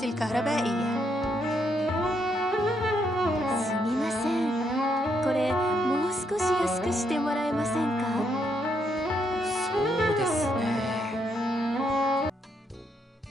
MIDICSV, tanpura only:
0, 0, Header, 1, 2, 480
1, 0, Start_track
1, 0, Tempo, 452489
1, 74, Time_signature, 4, 2, 24, 8
1, 7273, Tempo, 448096
1, 13100, End_track
2, 0, Start_track
2, 0, Title_t, "Tanpura"
2, 0, Program_c, 0, 104
2, 0, Note_on_c, 0, 45, 49
2, 0, Note_on_c, 0, 56, 54
2, 0, Note_on_c, 0, 57, 51
2, 111, Note_off_c, 0, 45, 0
2, 115, Note_on_c, 0, 45, 56
2, 783, Note_off_c, 0, 56, 0
2, 787, Note_on_c, 0, 56, 51
2, 1428, Note_off_c, 0, 57, 0
2, 1428, Note_on_c, 0, 57, 55
2, 2098, Note_off_c, 0, 57, 0
2, 2098, Note_on_c, 0, 57, 55
2, 2747, Note_off_c, 0, 45, 0
2, 2751, Note_on_c, 0, 45, 54
2, 3400, Note_off_c, 0, 56, 0
2, 3404, Note_on_c, 0, 56, 53
2, 4055, Note_off_c, 0, 57, 0
2, 4055, Note_on_c, 0, 57, 55
2, 4705, Note_off_c, 0, 57, 0
2, 4705, Note_on_c, 0, 57, 50
2, 5356, Note_off_c, 0, 45, 0
2, 5360, Note_on_c, 0, 45, 49
2, 6025, Note_off_c, 0, 56, 0
2, 6029, Note_on_c, 0, 56, 54
2, 6677, Note_off_c, 0, 57, 0
2, 6677, Note_on_c, 0, 57, 47
2, 7304, Note_off_c, 0, 57, 0
2, 7304, Note_on_c, 0, 57, 50
2, 7966, Note_off_c, 0, 45, 0
2, 7970, Note_on_c, 0, 45, 54
2, 8641, Note_off_c, 0, 56, 0
2, 8645, Note_on_c, 0, 56, 52
2, 9293, Note_off_c, 0, 57, 0
2, 9293, Note_on_c, 0, 57, 52
2, 9946, Note_off_c, 0, 57, 0
2, 9946, Note_on_c, 0, 57, 57
2, 10600, Note_off_c, 0, 45, 0
2, 10604, Note_on_c, 0, 45, 48
2, 11256, Note_off_c, 0, 56, 0
2, 11260, Note_on_c, 0, 56, 50
2, 11923, Note_off_c, 0, 57, 0
2, 11923, Note_on_c, 0, 57, 57
2, 12573, Note_off_c, 0, 57, 0
2, 12573, Note_on_c, 0, 57, 57
2, 13100, Note_off_c, 0, 45, 0
2, 13100, Note_off_c, 0, 56, 0
2, 13100, Note_off_c, 0, 57, 0
2, 13100, End_track
0, 0, End_of_file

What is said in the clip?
الكهربائية すみませんこれもう少し安くしてもらえませんかそうですね